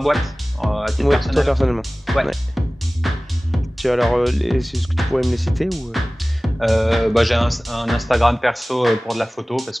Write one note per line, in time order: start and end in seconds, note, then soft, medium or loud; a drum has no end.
0.15 kick loud
0.15 clap loud
0.39 0.55 B1 medium
0.39 open hi-hat medium
0.64 kick loud
0.88 0.96 C#2 loud
0.88 open hi-hat loud
1.01 1.15 C#2 medium
1.11 kick loud
1.11 clap loud
1.25 kick medium
1.36 1.44 C#2 medium
1.36 open hi-hat medium
1.49 1.63 C#2 medium
1.60 kick loud
1.84 2.00 G#1 medium
1.84 open hi-hat loud
2.08 kick loud
2.08 clap loud
2.33 2.48 B1 medium
2.33 open hi-hat medium
2.57 kick loud
2.81 2.89 E2 medium
2.81 open hi-hat loud
2.95 3.08 E2 medium
3.05 kick loud
3.05 clap loud
3.30 3.38 E2 medium
3.30 open hi-hat medium
3.43 3.57 E2 medium
3.54 kick loud
3.78 3.94 E1 medium
3.78 open hi-hat loud
4.02 kick loud
4.02 clap loud
4.26 4.42 D2 medium
4.26 open hi-hat medium
4.51 kick loud
4.75 4.83 E2 medium
4.75 open hi-hat loud
4.88 5.02 E2 medium
4.99 kick loud
4.99 clap loud
5.23 5.31 E2 medium
5.23 open hi-hat medium
5.37 5.50 E2 medium
5.47 kick loud
5.72 5.87 E1 medium
5.72 open hi-hat loud
5.95 kick loud
5.95 clap loud
6.20 6.36 D2 medium
6.20 open hi-hat medium
6.44 kick loud
6.68 6.76 E2 loud
6.68 open hi-hat medium
6.82 6.95 E2 medium
6.92 kick loud
6.92 clap loud
7.17 7.25 E2 medium
7.17 open hi-hat medium
7.30 7.44 E2 medium
7.41 kick loud
7.65 7.81 E1 medium
7.65 open hi-hat loud
7.89 kick loud
7.89 clap loud
8.13 8.29 D2 medium
8.13 open hi-hat medium
8.62 open hi-hat medium
8.86 clap loud
9.10 open hi-hat medium
9.59 open hi-hat loud